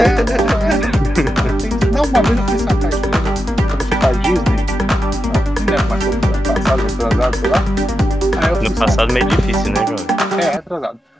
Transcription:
<<
  \new Staff \with { instrumentName = "Synth stab" } { \time 4/4 \key g \minor \tempo 4 = 136 <g d' g'>16 r8 <g d' g'>16 r8 <g d' g'>16 r16 <g d' g'>16 r16 <g d' g'>16 r8 <g d' g'>16 r8 | <g d' g'>16 r8 <g d' g'>16 r8 <g d' g'>16 r16 <g d' g'>16 r16 <g d' g'>16 r8 <g d' g'>16 r8 | <g d' g'>16 r8 <g d' g'>16 r8 <g d' g'>16 r16 <g d' g'>16 r16 <g d' g'>16 r8 <g d' g'>16 r8 | <g d' g'>16 r8 <g d' g'>16 r8 <g d' g'>16 r16 <g d' g'>16 r16 <g d' g'>16 r8 <g d' g'>16 r8 |
<g d' g'>16 r8 <g d' g'>16 r8 <g d' g'>16 r16 <g d' g'>16 r16 <g d' g'>16 r8 <g d' g'>16 r8 | <g d' g'>16 r8 <g d' g'>16 r8 <g d' g'>16 r16 <g d' g'>16 r8 <g d' g'>16 r16 <g d' g'>16 r8 | }
  \new Staff \with { instrumentName = "Synth arpeggio sound" } { \clef bass \time 4/4 \key g \minor g16 d'16 r16 g16 g16 g16 r16 bes16 g16 d'16 r16 g16 g16 g16 r16 bes16 | g16 d'16 r16 g16 g16 g16 r16 bes16 g16 d'16 r16 g16 g16 g16 r16 bes16 | g16 d'16 r16 g16 g16 g16 r16 bes16 g16 d'16 r16 g16 g16 g16 r16 bes16 | g16 d'16 r16 g16 g16 g16 r16 bes16 g16 d'16 r16 g16 g16 g16 r16 bes16 |
g16 d'16 r16 g16 g16 g16 r16 bes16 g16 d'16 r16 g16 g16 g16 r16 bes16 | g16 d'16 r16 g16 g16 g16 r16 bes16 g16 d'16 r16 bes16 g16 g16 g16 g16 | }
  \new Staff \with { instrumentName = "808-style bass" } { \clef bass \time 4/4 \key g \minor r8 g,,16 g,,16 r8 g,,16 g,,16 r8 g,,16 g,,16 r8 g,,16 g,,16 | r8 g,,16 g,,16 r8 g,,16 g,,16 r8 g,,16 g,,16 r8 g,,16 g,,16 | r8 g,,16 g,,16 r8 g,,16 g,,16 r8 g,,16 g,,16 r8 g,,16 g,,16 | r8 g,,16 g,,16 r8 g,,16 g,,16 r8 g,,16 g,,16 r8 g,,16 g,,16 |
r8 g,,16 g,,16 r8 g,,16 g,,16 r8 g,,16 g,,16 r8 g,,16 g,,16 | r8 g,,16 g,,16 r8 g,,16 g,,16 r2 | }
  \new DrumStaff \with { instrumentName = "Drums" } \drummode { \time 4/4 <hh bd>16 <hc hh>16 <hh hho ss>16 <hh ss sn>16 <hc hh bd sn>16 hh16 <hh hho>16 hh16 <hh bd>16 hh16 <hh hho>16 <hh ss>16 <hc hh bd sn>16 hh16 <hh hho>16 hh16 | <hh bd>16 hh16 <hh hho ss>16 <hh ss>16 <hc hh hho bd sn>16 hh16 <hh hho>16 hh16 <hh bd>16 hh16 <hh hho>16 <hh ss>16 <hc hh bd sn>16 <hc hh sn>16 <hh hho>16 hh16 | <hh bd>16 <hc hh>16 <hh hho ss>16 <hh ss sn>16 <hc hh bd sn>16 hh16 <hh hho>16 hh16 <hh bd>16 hh16 <hh hho>16 <hh ss>16 <hc hh bd sn>16 hh16 <hh hho>16 hh16 | <hh bd>16 hh16 <hh hho ss>16 <hh ss>16 <hc hh hho bd sn>16 hh16 <hh hho>16 hh16 <hh bd>16 hh16 <hh hho>16 <hh ss>16 <hc hh bd sn>16 <hc hh sn>16 <hh hho>16 hh16 |
<hh bd>16 <hc hh>16 <hh hho ss>16 <hh ss sn>16 <hc hh bd sn>16 hh16 <hh hho>16 hh16 <hh bd>16 hh16 <hh hho>16 <hh ss sn>16 <hc hh bd>16 hh16 <hh hho>16 hh16 | <hh bd>16 hh16 <hh hho ss>16 <hh ss>16 <hc hh hho bd sn>16 hh16 <hh hho>16 hh16 hh16 hh16 <hh hho>16 <hh ss>16 <hc hh sn>16 <hc hh sn>16 <hh hho sn>16 hh16 | }
>>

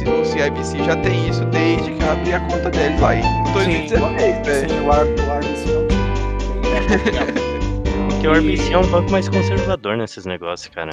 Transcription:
<<
  \new Staff \with { instrumentName = "Nylon-string guitar" } { \time 4/4 \key g \dorian \tempo 4 = 123 bes'8 a'8 g'8 f'8 g'8 f'8 e'8 ees'8 | f'8 a'8 c''8 e''8 f''8 a''8 r4 | r8 e''8 d''8 c''8 bes'8 a'8 c''8 bes'8 | b'2. r4 |
r2. d''8 c''8 | }
  \new Staff \with { instrumentName = "Nylon-string guitar" } { \time 4/4 \key g \dorian << { <bes d' g'>4. <bes d' g'>4. <bes d' g'>8 r8 | <f c' e'>4. <f c' e'>4. <f c' e'>8 r8 | <bes f' a'>4. <bes f' a'>4. <bes f' a'>4 | <d' f' b'>4. <d' f' b'>4. <d' f' b'>8 r8 |
<d' f' bes'>4 r8 <d' f' bes'>4. <d' f' bes'>8 r8 | } \\ { e2 e2 | d2 a,2 | g2 d2 | g2 d2 |
g2 g2 | } >> }
  \new Staff \with { instrumentName = "Upright bass" } { \clef bass \time 4/4 \key g \dorian e,2 bes,8 bes,4 e,8 | d,2 a,,8 a,,4 d,8 | g,,2 d,8 d,4 g,,8 | g,,2 d,8 d,4 g,,8 |
g,,2 g,8 g,4 g,,8 | }
  \new DrumStaff \with { instrumentName = "Drums" } \drummode { \time 4/4 r4 r4 r4 r4 | <bd ss sn>8 sn8 sn8 <bd ss sn>8 <bd sn>8 sn8 <ss sn>8 <bd sn>8 | <bd sn>8 <ss sn>8 sn8 <bd sn>8 <bd ss sn>8 sn8 sn8 <bd sn>8 | <bd ss sn>8 sn8 sn8 <bd ss sn>8 <bd sn>8 sn8 <ss sn>8 <bd sn>8 |
<bd sn>8 <ss sn>8 sn8 <bd sn>8 <bd ss sn>8 sn8 sn8 <bd sn>8 | }
>>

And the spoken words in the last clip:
O O CIBC já tem isso desde que eu abri a conta deles lá em 2016, velho. Sim, o, R, o RBC não tinha. Tem há pouco tempo. Porque o E- RBC é um banco mais conservador nesses negócios, cara.